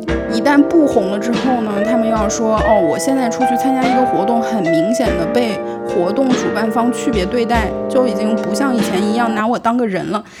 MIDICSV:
0, 0, Header, 1, 7, 480
1, 0, Start_track
1, 0, Tempo, 828729
1, 49, Time_signature, 12, 3, 24, 8
1, 5446, End_track
2, 0, Start_track
2, 0, Title_t, "Clean electric guitar"
2, 0, Program_c, 0, 27
2, 1022, Note_on_c, 0, 76, 80
2, 1376, Note_off_c, 0, 76, 0
2, 1376, Note_on_c, 0, 74, 80
2, 1501, Note_off_c, 0, 74, 0
2, 1508, Note_on_c, 0, 76, 83
2, 1975, Note_off_c, 0, 76, 0
2, 1978, Note_on_c, 0, 79, 82
2, 2212, Note_off_c, 0, 79, 0
2, 2219, Note_on_c, 0, 79, 96
2, 2698, Note_off_c, 0, 79, 0
2, 2700, Note_on_c, 0, 76, 80
2, 2918, Note_off_c, 0, 76, 0
2, 2938, Note_on_c, 0, 74, 81
2, 3177, Note_off_c, 0, 74, 0
2, 3184, Note_on_c, 0, 74, 67
2, 3247, Note_off_c, 0, 74, 0
2, 3420, Note_on_c, 0, 72, 77
2, 3661, Note_off_c, 0, 72, 0
2, 3665, Note_on_c, 0, 70, 65
2, 5072, Note_off_c, 0, 70, 0
2, 5446, End_track
3, 0, Start_track
3, 0, Title_t, "Tine electric piano"
3, 0, Program_c, 1, 4
3, 39, Note_on_c, 1, 64, 51
3, 43, Note_on_c, 1, 67, 47
3, 50, Note_on_c, 1, 70, 50
3, 59, Note_on_c, 1, 74, 58
3, 2901, Note_off_c, 1, 64, 0
3, 2903, Note_off_c, 1, 67, 0
3, 2906, Note_off_c, 1, 70, 0
3, 2911, Note_off_c, 1, 74, 0
3, 2917, Note_on_c, 1, 65, 46
3, 2923, Note_on_c, 1, 68, 39
3, 2931, Note_on_c, 1, 72, 40
3, 2937, Note_on_c, 1, 74, 53
3, 5327, Note_on_c, 1, 79, 50
3, 5446, Note_off_c, 1, 65, 0
3, 5446, Note_off_c, 1, 68, 0
3, 5446, Note_off_c, 1, 72, 0
3, 5446, Note_off_c, 1, 74, 0
3, 5446, Note_off_c, 1, 79, 0
3, 5446, End_track
4, 0, Start_track
4, 0, Title_t, "Tonewheel organ"
4, 0, Program_c, 2, 16
4, 45, Note_on_c, 2, 52, 54
4, 46, Note_on_c, 2, 60, 60
4, 49, Note_on_c, 2, 70, 59
4, 2904, Note_off_c, 2, 52, 0
4, 2904, Note_off_c, 2, 60, 0
4, 2906, Note_off_c, 2, 70, 0
4, 2926, Note_on_c, 2, 56, 60
4, 2927, Note_on_c, 2, 70, 60
4, 2928, Note_on_c, 2, 62, 63
4, 5446, Note_off_c, 2, 56, 0
4, 5446, Note_off_c, 2, 62, 0
4, 5446, Note_off_c, 2, 70, 0
4, 5446, End_track
5, 0, Start_track
5, 0, Title_t, "Clean electric guitar"
5, 0, Program_c, 3, 27
5, 47, Note_on_c, 3, 48, 69
5, 51, Note_on_c, 3, 55, 72
5, 53, Note_on_c, 3, 64, 78
5, 54, Note_on_c, 3, 58, 71
5, 192, Note_off_c, 3, 48, 0
5, 194, Note_off_c, 3, 55, 0
5, 195, Note_off_c, 3, 58, 0
5, 195, Note_off_c, 3, 64, 0
5, 768, Note_on_c, 3, 64, 65
5, 772, Note_on_c, 3, 58, 60
5, 774, Note_on_c, 3, 55, 54
5, 778, Note_on_c, 3, 48, 52
5, 913, Note_off_c, 3, 64, 0
5, 915, Note_off_c, 3, 58, 0
5, 916, Note_off_c, 3, 55, 0
5, 918, Note_off_c, 3, 48, 0
5, 2210, Note_on_c, 3, 64, 58
5, 2214, Note_on_c, 3, 58, 58
5, 2218, Note_on_c, 3, 55, 50
5, 2219, Note_on_c, 3, 48, 52
5, 2354, Note_off_c, 3, 64, 0
5, 2356, Note_off_c, 3, 58, 0
5, 2357, Note_off_c, 3, 55, 0
5, 2358, Note_off_c, 3, 48, 0
5, 2928, Note_on_c, 3, 46, 68
5, 2934, Note_on_c, 3, 53, 68
5, 2934, Note_on_c, 3, 56, 70
5, 2938, Note_on_c, 3, 62, 71
5, 3073, Note_off_c, 3, 46, 0
5, 3075, Note_off_c, 3, 53, 0
5, 3075, Note_off_c, 3, 56, 0
5, 3078, Note_off_c, 3, 62, 0
5, 3649, Note_on_c, 3, 62, 59
5, 3652, Note_on_c, 3, 56, 60
5, 3654, Note_on_c, 3, 53, 57
5, 3657, Note_on_c, 3, 46, 53
5, 3793, Note_off_c, 3, 62, 0
5, 3794, Note_off_c, 3, 56, 0
5, 3795, Note_off_c, 3, 53, 0
5, 3797, Note_off_c, 3, 46, 0
5, 5086, Note_on_c, 3, 62, 66
5, 5090, Note_on_c, 3, 56, 64
5, 5093, Note_on_c, 3, 53, 60
5, 5095, Note_on_c, 3, 46, 61
5, 5230, Note_off_c, 3, 62, 0
5, 5232, Note_off_c, 3, 56, 0
5, 5233, Note_off_c, 3, 53, 0
5, 5235, Note_off_c, 3, 46, 0
5, 5446, End_track
6, 0, Start_track
6, 0, Title_t, "Bassoon"
6, 0, Program_c, 4, 70
6, 48, Note_on_c, 4, 48, 65
6, 747, Note_off_c, 4, 48, 0
6, 771, Note_on_c, 4, 50, 75
6, 1468, Note_off_c, 4, 50, 0
6, 1490, Note_on_c, 4, 52, 69
6, 2188, Note_off_c, 4, 52, 0
6, 2210, Note_on_c, 4, 48, 73
6, 2757, Note_off_c, 4, 48, 0
6, 2928, Note_on_c, 4, 46, 70
6, 3626, Note_off_c, 4, 46, 0
6, 3646, Note_on_c, 4, 50, 75
6, 4345, Note_off_c, 4, 50, 0
6, 4368, Note_on_c, 4, 48, 79
6, 5065, Note_off_c, 4, 48, 0
6, 5082, Note_on_c, 4, 46, 79
6, 5446, Note_off_c, 4, 46, 0
6, 5446, End_track
7, 0, Start_track
7, 0, Title_t, "Drums"
7, 50, Note_on_c, 9, 36, 97
7, 51, Note_on_c, 9, 42, 73
7, 108, Note_off_c, 9, 36, 0
7, 108, Note_off_c, 9, 42, 0
7, 528, Note_on_c, 9, 42, 48
7, 586, Note_off_c, 9, 42, 0
7, 771, Note_on_c, 9, 42, 68
7, 779, Note_on_c, 9, 38, 97
7, 829, Note_off_c, 9, 42, 0
7, 837, Note_off_c, 9, 38, 0
7, 1251, Note_on_c, 9, 36, 70
7, 1253, Note_on_c, 9, 42, 56
7, 1309, Note_off_c, 9, 36, 0
7, 1311, Note_off_c, 9, 42, 0
7, 1490, Note_on_c, 9, 36, 99
7, 1491, Note_on_c, 9, 42, 76
7, 1548, Note_off_c, 9, 36, 0
7, 1549, Note_off_c, 9, 42, 0
7, 1970, Note_on_c, 9, 42, 57
7, 2028, Note_off_c, 9, 42, 0
7, 2211, Note_on_c, 9, 42, 75
7, 2219, Note_on_c, 9, 38, 96
7, 2269, Note_off_c, 9, 42, 0
7, 2277, Note_off_c, 9, 38, 0
7, 2690, Note_on_c, 9, 42, 59
7, 2748, Note_off_c, 9, 42, 0
7, 2930, Note_on_c, 9, 36, 91
7, 2930, Note_on_c, 9, 42, 75
7, 2987, Note_off_c, 9, 36, 0
7, 2988, Note_off_c, 9, 42, 0
7, 3411, Note_on_c, 9, 42, 50
7, 3469, Note_off_c, 9, 42, 0
7, 3650, Note_on_c, 9, 42, 67
7, 3658, Note_on_c, 9, 38, 94
7, 3708, Note_off_c, 9, 42, 0
7, 3716, Note_off_c, 9, 38, 0
7, 4130, Note_on_c, 9, 36, 74
7, 4132, Note_on_c, 9, 42, 55
7, 4140, Note_on_c, 9, 38, 28
7, 4188, Note_off_c, 9, 36, 0
7, 4190, Note_off_c, 9, 42, 0
7, 4198, Note_off_c, 9, 38, 0
7, 4369, Note_on_c, 9, 36, 103
7, 4370, Note_on_c, 9, 42, 69
7, 4427, Note_off_c, 9, 36, 0
7, 4428, Note_off_c, 9, 42, 0
7, 4849, Note_on_c, 9, 42, 53
7, 4906, Note_off_c, 9, 42, 0
7, 5089, Note_on_c, 9, 42, 64
7, 5097, Note_on_c, 9, 38, 92
7, 5147, Note_off_c, 9, 42, 0
7, 5155, Note_off_c, 9, 38, 0
7, 5446, End_track
0, 0, End_of_file